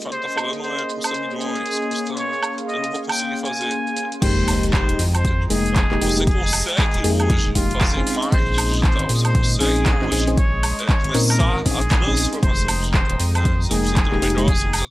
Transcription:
Already playing: A#3 C#4 G#4 D#5 C6
0.02 closed hi-hat, shaker
0.12 C5, closed hi-hat, shaker
0.28 shaker
0.38 high woodblock, shaker
0.53 closed hi-hat, shaker
0.63 C5, shaker
0.79 closed hi-hat, shaker
0.89 shaker
1.04 C5, closed hi-hat, high woodblock, shaker
1.14 closed hi-hat, shaker
1.30 shaker
1.40 G#4, shaker
1.56 closed hi-hat, shaker
1.66 closed hi-hat, shaker
1.82 shaker
1.91 F5, closed hi-hat, shaker
2.07 closed hi-hat, shaker
2.17 C#5, closed hi-hat, shaker
2.33 shaker
2.43 high woodblock, shaker
2.58 closed hi-hat, shaker
2.68 D#5, shaker
2.84 closed hi-hat, shaker
2.94 shaker
3.09 G5, closed hi-hat, high woodblock, shaker
3.19 closed hi-hat, shaker
3.36 shaker
3.45 G#5, closed hi-hat, shaker
3.61 closed hi-hat, shaker
3.71 closed hi-hat, shaker
3.87 shaker
3.96 closed hi-hat, shaker
4.12 closed hi-hat, shaker
4.22 F1 G#3 A#3 D#4 G4 C5 D#5 G5 A#5, kick, closed hi-hat, crash, sub drop, shaker
4.48 open hi-hat, ride, high woodblock, shaker
4.63 closed hi-hat, shaker
4.73 C5, kick, clap, shaker
4.89 D#1, closed hi-hat
4.99 F2, open hi-hat, ride, shaker
5.15 C5, closed hi-hat, high woodblock, shaker
5.25 kick, closed hi-hat, shaker
5.50 F1 G#3 A#3 D#4 G#4, open hi-hat, ride, shaker
5.66 closed hi-hat, shaker
5.76 kick, clap, closed hi-hat, shaker
5.91 D#1 G#3 A#3 D#4 G4, clap
6.01 F1 G#3 A#3 D#4 G4, open hi-hat, ride, shaker
6.09 closed hi-hat
6.17 G#3 A#3 D#4 G4, closed hi-hat, shaker
6.27 G#4, kick, closed hi-hat, shaker
6.53 open hi-hat, ride, high woodblock, shaker
6.68 closed hi-hat, shaker
6.78 G#4, kick, clap, shaker
6.94 D#1, closed hi-hat
7.04 F2 G#3 A#3 D#4 G#4, open hi-hat, ride, shaker
7.20 G#4, closed hi-hat, high woodblock, shaker
7.30 kick, closed hi-hat, shaker
7.45 D#1
7.55 F1 G#3 A#3 D#4 F4 G4, kick, open hi-hat, ride, shaker
7.71 closed hi-hat, shaker
7.81 kick, clap, closed hi-hat, shaker
7.96 C4 C#4 D#4 G#4
8.07 D#5 C6 D#6, open hi-hat, ride, shaker
8.15 closed hi-hat
8.22 closed hi-hat, shaker
8.32 A#1 C5, kick, closed hi-hat, shaker
8.58 open hi-hat, ride, high woodblock, shaker
8.73 closed hi-hat, shaker
8.84 C5, kick, clap, shaker
8.99 G#1, closed hi-hat
9.09 A#2, open hi-hat, ride, shaker
9.25 C5, closed hi-hat, high woodblock, shaker
9.35 kick, closed hi-hat, shaker
9.60 A#1 C4 C#4 D#4 G#4, open hi-hat, ride, shaker
9.76 closed hi-hat, shaker
9.86 kick, clap, closed hi-hat, shaker
10.02 G#1 C4 C#4 D#4 G#4, clap
10.12 A#1 C4 C#4 D#4 G#4, open hi-hat, ride, shaker
10.20 closed hi-hat
10.27 C4 C#4 D#4 G#4, closed hi-hat, shaker
10.37 C#5, kick, closed hi-hat, shaker
10.63 open hi-hat, ride, high woodblock, shaker
10.79 closed hi-hat, shaker
10.89 C#5, kick, clap, shaker
11.04 G#1, closed hi-hat
11.14 A#2 C4 C#4 D#4 A#4, open hi-hat, ride, shaker
11.30 A#4, closed hi-hat, high woodblock, shaker
11.40 kick, closed hi-hat, shaker
11.56 G#1
11.66 A#1 C4 C#4 D#4 G#4, kick, open hi-hat, ride, shaker
11.81 closed hi-hat, shaker
11.91 kick, clap, closed hi-hat, shaker
12.07 C4 C#4 D#4 G#4
12.17 open hi-hat, ride, shaker
12.25 closed hi-hat
12.33 closed hi-hat, shaker
12.43 F1 C5 G5 A#5 D#6, kick, closed hi-hat, shaker
12.68 open hi-hat, ride, high woodblock, shaker
12.84 closed hi-hat, shaker
12.94 C5, kick, clap, shaker
13.09 D#1, closed hi-hat
13.20 F2, open hi-hat, ride, shaker
13.35 C5, closed hi-hat, high woodblock, shaker
13.45 kick, closed hi-hat, shaker
13.71 F1 G#3 A#3 D#4 G#4, open hi-hat, ride, shaker
13.87 closed hi-hat, shaker
13.96 kick, clap, closed hi-hat, shaker
14.12 D#1 G#3 A#3 D#4 G4, clap
14.22 F1 G#3 A#3 D#4 G4, open hi-hat, ride, shaker
14.30 closed hi-hat
14.38 G#3 A#3 D#4 G4, closed hi-hat, shaker
14.48 G#4 F6, kick, closed hi-hat, shaker
14.73 open hi-hat, ride, high woodblock, shaker

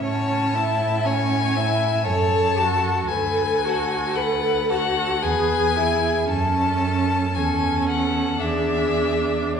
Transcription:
0.03 A2 C#4 C#5 A5
0.54 E4 E5
1.04 C#4 C#5 G#5
1.56 E4 E5
2.05 F#2 A4 C#5 A5
2.58 F#4 A4
3.08 D2 A4 B4 G#5
3.64 F#4 A4
4.15 A4 B4 F#5
4.69 F#4 A4 F#5
5.23 E2 G#4 B4 G#5
5.76 E4 G#4
6.29 F#2 C#4 A4 A5
7.35 E2 C#4 A4 G#5
7.89 F#5
8.40 E2 D4 G#4 E5

